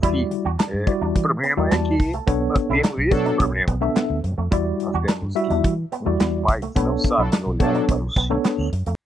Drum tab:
HH |x-x-x-x-x-x-x-ox|x-x-x-xxx-x-x-x-|x-x-x-xxx-x-x-xx|x-x-x-xxx-x-x-xx|
CP |----x-------x---|----x-------x---|----x-------x---|----x-------x---|
SD |----o-------o---|----o-------o---|----o-------o---|----o-------o---|
BD |o-----o-o-----o-|o-o---o-o-o-----|o-------o-----o-|o-o---o-o-o-----|